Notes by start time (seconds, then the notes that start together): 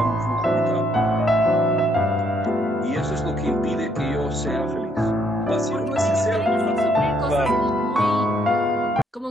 Already playing: A1 C6
0.44 E3 F#3 C4 D4 E5
0.94 A1 A2 F#5
1.19 D#5
1.27 E5
1.45 E3 F#3 C4 D4
1.78 E5
1.94 G2 F5
2.46 G3 A3 B3 F4
2.96 D2
3.45 G3 A3 B3 F4
3.96 D2
4.46 F#3 C4 D4 E4
4.97 A1 A2
5.46 F#3 C4 D4 E4 D5
5.96 G2 E5
6.46 G3 A3 B3 F4 F5
6.78 E5
6.95 D2 A5
7.46 G3 A3 B3 F4 B5
7.96 G#2 G#3 C#6
8.46 G#3 B3 F4 F5
8.96 D3 G5